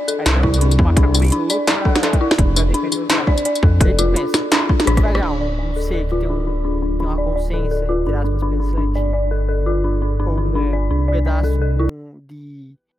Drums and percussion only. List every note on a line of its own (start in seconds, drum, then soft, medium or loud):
0.08 tambourine medium
0.26 snare loud
0.26 closed hi-hat medium
0.43 kick medium
0.54 closed hi-hat soft
0.54 tambourine soft
0.61 closed hi-hat medium
0.71 closed hi-hat soft
0.71 tambourine soft
0.79 kick loud
0.97 kick loud
0.97 closed hi-hat medium
1.14 closed hi-hat soft
1.14 tambourine medium
1.17 closed hi-hat soft
1.19 closed hi-hat soft
1.22 closed hi-hat soft
1.24 closed hi-hat soft
1.26 closed hi-hat soft
1.28 closed hi-hat soft
1.30 closed hi-hat soft
1.32 closed hi-hat medium
1.50 tambourine medium
1.67 snare loud
1.67 closed hi-hat medium
1.85 kick medium
1.95 snare medium
1.95 closed hi-hat soft
2.03 snare medium
2.03 closed hi-hat medium
2.13 kick medium
2.13 closed hi-hat soft
2.31 snare medium
2.38 kick loud
2.38 closed hi-hat medium
2.56 closed hi-hat soft
2.56 tambourine medium
2.74 closed hi-hat medium
2.92 tambourine medium
3.10 snare loud
3.10 closed hi-hat medium
3.27 kick medium
3.38 closed hi-hat soft
3.38 tambourine soft
3.45 closed hi-hat medium
3.55 closed hi-hat soft
3.55 tambourine soft
3.63 kick loud
3.81 kick loud
3.81 closed hi-hat medium
3.99 closed hi-hat soft
3.99 tambourine medium
4.16 closed hi-hat medium
4.34 snare medium
4.34 tambourine medium
4.52 snare loud
4.52 closed hi-hat medium
4.69 kick medium
4.80 snare medium
4.80 closed hi-hat soft
4.87 cross-stick medium
4.87 closed hi-hat medium
4.97 kick medium
4.97 cross-stick medium
4.97 closed hi-hat soft
5.15 cross-stick medium
5.23 crash medium